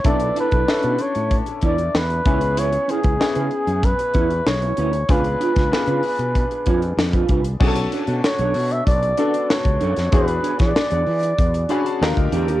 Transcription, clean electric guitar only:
\new Staff \with { instrumentName = "Clean electric guitar" } { \time 4/4 \key b \dorian \tempo 4 = 95 <d' e' a'>16 r16 <d' e' a'>16 <d' e' a'>16 r16 <d' e' a'>16 r4 <d' e' b'>16 r8. <cis' e' b'>16 r16 | <cis' e' b'>16 r16 <cis' e' b'>16 <cis' e' b'>16 r16 <cis' e' b'>16 r4 <cis' e' cis''>16 r8 <cis' e' b'>16 <cis' e' b'>16 r16 | <d' eis' b'>16 r16 <d' eis' b'>16 <d' eis' b'>16 r16 <d' eis' b'>16 r4 <d' eis' cis''>16 r8 <d' eis' b'>16 <d' eis' b'>16 r16 | <d' a' cis''>16 r16 <d' a' cis''>16 <d' a' cis''>16 r16 <d' a' cis''>16 r4 <d' a' d''>16 r8. <d' a' cis''>16 r16 |
<d' gis' cis''>16 r16 <d' gis' cis''>16 <d' gis' cis''>16 r16 <d' gis' cis''>16 r4 <d' gis' d''>16 r8. <d' g' ais'>16 <d' g' ais'>16 | }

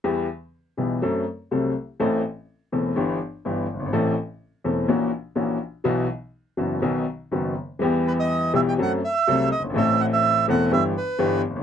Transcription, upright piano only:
\new Staff \with { instrumentName = "Upright piano" } { \clef bass \time 4/4 \key e \minor \tempo 4 = 124 <e, e g b g'>8 r4 <b,, b, e g b g'>8 <fis, fis a c' a'>8 r8 <c, c fis a c' a'>8 r8 | <a,, a, e a c' a'>8 r4 <e,, e, e a c' a'>8 <g,, g, e g b g'>8 r8 <g,, g, e g b g'>8 r32 fis,,32 g,,32 gis,,32 | <a,, a, e a c' a'>8 r4 <e,, e, e a c' a'>8 <ais,, ais, e ais cis' fis'>8 r8 <ais,, ais, e ais cis' fis'>8 r8 | <b,, b, e fis b fis'>8 r4 <fis,, fis, e fis b fis'>8 <b,, b, dis fis b fis'>8 r8 <fis,, fis, dis fis b fis'>8 r8 |
<e, e g b g'>4. <b,, b, e g b g'>8 <fis, fis a c' a'>8 r8 <c, c fis a c' a'>8 r32 fis,,32 g,,32 gis,,32 | <a,, a, e a c' a'>4. <e,, e, e a c' a'>8 <g,, g, e g b g'>8 r8 <g,, g, e g b g'>8 r32 fis,,32 g,,32 r32 | }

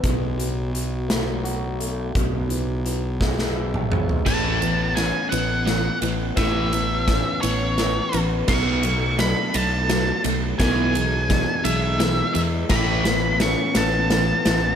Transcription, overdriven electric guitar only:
\new Staff \with { instrumentName = "Overdriven electric guitar" } { \clef bass \time 6/8 \key a \major \tempo 4. = 57 r2. | r2. | <a, e a>8 <a, e>8 <a, e>8 <a, e>8 <a, e>8 <a, e>8 | <a, e a>8 <a, e>8 <a, e>8 <a, e>8 <a, e>8 <a, e>8 |
<b, fis b>8 <b, fis>8 <b, fis>8 <b, fis>8 <b, fis>8 <b, fis>8 | <b, e b>8 <b, e>8 <b, e>8 <b, e>8 <b, e>8 <b, e>8 | <a, e a>8 <a, e>8 <a, e>8 <a, e>8 <a, e>8 <a, e>8 | }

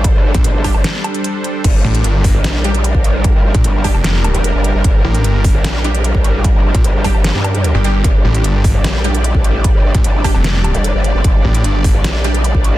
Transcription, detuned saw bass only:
\new Staff \with { instrumentName = "Detuned saw bass" } { \clef bass \time 4/4 \key g \minor \tempo 4 = 150 r8. bes,,16 r2. | r8 a,,8 g,,8. r2 r16 | r8. bes,,16 r8. f,,4 r4 r16 | r8 a,,8 g,,8. r2 r16 |
r8. bes,,16 r2 r16 g,,8. | r8 a,,8 g,,8. r2 r16 | r8. bes,,16 r8. f,,4 r4 r16 | r8 a,,8 g,,8. r2 r16 | }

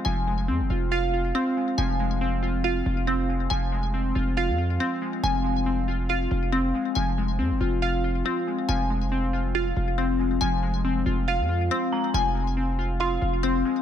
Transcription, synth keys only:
\new Staff \with { instrumentName = "Synth keys" } { \time 4/4 \key f \minor \tempo 4 = 139 f8 aes8 c'8 f'8 f''8 f'8 c'8 aes8 | f8 aes8 c'8 f'8 f''8 f'8 c'8 aes8 | f8 aes8 c'8 f'8 f''8 f'8 c'8 aes8 | f8 aes8 c'8 f'8 f''8 f'8 c'8 aes8 |
f8 aes8 c'8 f'8 f''8 f'8 c'8 aes8 | f8 aes8 c'8 f'8 f''8 f'8 c'8 aes8 | f8 aes8 c'8 f'8 f''8 f'8 c'8 aes8 | f8 aes8 c'8 f'8 f''8 f'8 c'8 aes8 | }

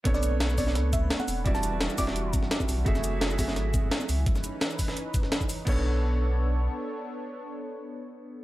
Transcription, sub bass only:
\new Staff \with { instrumentName = "Sub bass" } { \clef bass \time 4/4 \key b \minor \tempo 4 = 171 b,,2 cis,4 r8 e,,8~ | e,,4 r8 e,,4 r4 b,,8 | fis,,2 gis,,4 r8 cis,8 | r1 |
b,,2. r4 | r1 | }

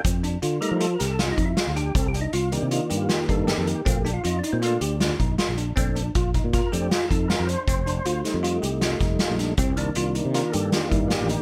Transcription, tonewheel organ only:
<<
  \new Staff \with { instrumentName = "Tonewheel organ" } { \time 5/4 \key f \mixolydian \tempo 4 = 157 r4. bes'8 \tuplet 3/2 { a'8 bes'8 a'8 f'8 ees'8 e'8 } f'8 g'8 | \tuplet 3/2 { a'8 g'8 ees'8 } f'8 g'8 \tuplet 3/2 { ees'8 d'8 f'8 } g'8 a'4 g'8 | \tuplet 3/2 { r8 g'8 f'8 ees'8 d'8 c'8 } d'4. r4. | r2 bes'8 g'8 f'8 a'8 bes'8 c''8~ |
c''2 r2. | r2 bes'8 a'8 g'8 e'8 f'8 g'8 | }
  \new Staff \with { instrumentName = "Tonewheel organ" } { \time 5/4 \key f \mixolydian r4. <g a ees'>8 r2. | r4. <ees bes d'>2.~ <ees bes d'>8 | <a bes f'>8 r4. <a bes f'>8 r2 r8 | <a c' d'>8 r2 <a c' d'>8 r2 |
r4. <g a ees'>2.~ <g a ees'>8 | r8 <ees bes d'>1~ <ees bes d'>8 | }
>>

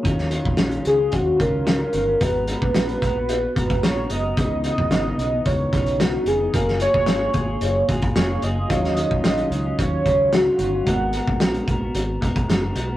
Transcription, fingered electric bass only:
\new Staff \with { instrumentName = "Fingered electric bass" } { \clef bass \time 4/4 \key dis \minor \tempo 4 = 111 dis,8. ais,,8. cis,8 dis,8 cis,4 g,,8 | gis,,8. ais,,8. ais,,4 gis,,8 ais,,8 fis,,8 | cis,8. gis,,8. b,,8 cis,8 b,,4 eis,,8 | fis,,8. gis,,8. gis,,8 fis,,8 gis,,8 eis,,8 fis,,8 |
dis,8. ais,,8. cis,8 dis,8 cis,4 g,,8 | gis,,8. ais,,8. ais,,8 gis,,8 ais,,8 fis,,8 b,,8 | }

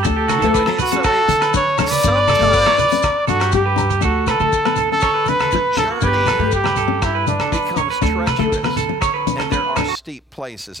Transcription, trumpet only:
\new Staff \with { instrumentName = "Trumpet" } { \time 4/4 \key d \major \tempo 4 = 120 a'4. fis'8 a'4 cis''8 d''8~ | d''2~ d''8 fis'8 g'4 | fis'8 a'4~ a'16 a'8. b'4 a'8 | b'4 g'4 e'8 d'4 r8 |
r1 | }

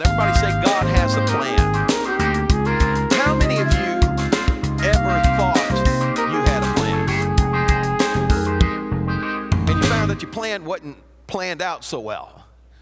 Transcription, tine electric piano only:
\new Staff \with { instrumentName = "Tine electric piano" } { \time 4/4 \key aes \major \tempo 4 = 98 <bes c' ees' g'>4 r16 <bes c' ees' g'>16 <bes c' ees' g''>4.~ <bes c' ees' g''>16 r8. | <aes c' ees' f'>4 r16 <aes c' ees' f'>16 <aes c' ees' g'>4.~ <aes c' ees' g'>16 r8. | <bes c' des' ees' g'>4 r16 <bes c' ees' g'>16 <bes c' ees' g''>4. <a des' fes' aes''>8. r16 | <aes c' ees' g''>4 r16 <aes c' ees' g'>16 <aes c' ees' a' bes'>4.~ <aes c' ees' a' bes'>16 r8. |
<bes c' ees' g'>8 r2. r8 | }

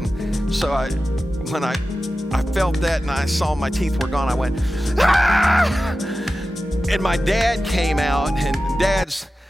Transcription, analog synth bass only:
\new Staff \with { instrumentName = "Analog synth bass" } { \clef bass \time 4/4 \key f \minor \tempo 4 = 106 f,,4. bes,,4 r4. | bes,,4. ees,4 bes,,4. | bes,,4. ees,4 r8 aes,,16 r8 bes,,16 | f,,4. bes,,4 f,,4. | }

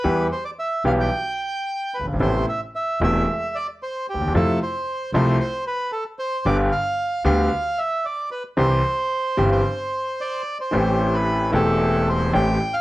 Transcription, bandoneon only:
\new Staff \with { instrumentName = "Bandoneon" } { \time 4/4 \key c \major \tempo 4 = 113 b'8 c''16 d''16 e''8 f''16 g''4.~ g''16 b'8 | c''8 e''8 e''8 e''4 d''8 c''8 g'8 | a'8 c''4 c''8 c''8 b'8 a'8 c''8 | d''8 f''4 f''4 e''8 d''8 b'8 |
c''4.~ c''16 c''4~ c''16 d''8. c''16~ | \key a \minor c''8. b'8. a'4 c''8 g''8. f''16 | }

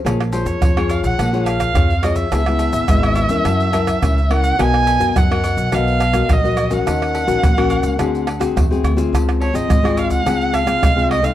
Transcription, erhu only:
\new Staff \with { instrumentName = "Erhu" } { \time 4/4 \key bes \minor \tempo 4 = 106 r8 c''16 des''8. f''16 ges''8. f''4 ees''16 e''16~ | e''2.~ e''8 ges''8 | aes''4 fis''4 f''4 dis''8. fis''16~ | fis''2~ fis''8. r4 r16 |
r8 des''16 ees''8. f''16 ges''8. f''4 ees''16 f''16 | }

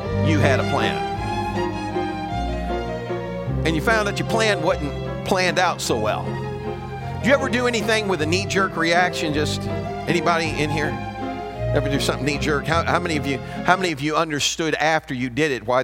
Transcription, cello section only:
\new Staff \with { instrumentName = "Cello section" } { \time 3/4 \key f \minor \tempo 4 = 155 bes'4 g'2 | f'4 ees'2 | des'4 bes'2 | g'2.~ |
g'2~ g'8 r8 | aes'2. | bes'2 aes'4 | g'4 e'4 g'4~ |
g'2 bes'4 | f'2 aes'4 | aes'2 g'4 | aes'2. | }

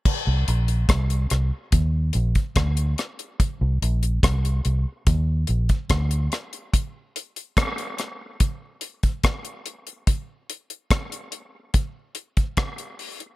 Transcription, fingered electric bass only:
\new Staff \with { instrumentName = "Fingered electric bass" } { \clef bass \time 4/4 \key bes \mixolydian \tempo 4 = 72 r16 c,16 bes,,8 c,8 c,16 r16 ees,8 bes,,16 r16 d,8 r8 | r16 c,16 bes,,8 c,8 c,16 r16 ees,8 bes,,16 r16 d,8 r8 | r1 | r1 | }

